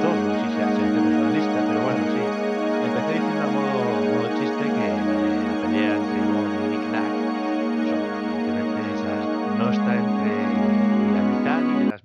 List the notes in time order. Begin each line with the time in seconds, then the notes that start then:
Already playing: G#3 A#3 D#4 G#4 C#5 F#5
9.39 G#3
9.92 C#4
10.27 A#3 F#4
11.14 B3